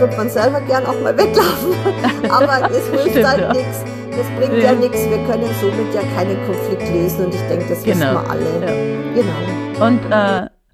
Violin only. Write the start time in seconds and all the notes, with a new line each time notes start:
0.39 A3
0.66 B3
1.19 C#4
1.73 E4
1.99 D4
2.25 C#4
2.53 B3
3.06 C#4
4.13 A3
4.38 B3
4.93 C#4
5.47 E4
5.72 D4
5.98 C#4
6.26 B3
6.81 C#4
7.87 A3
8.14 B3
8.67 C#4
8.95 D4
9.22 E4
9.48 D4
9.75 C#4
10.02 B3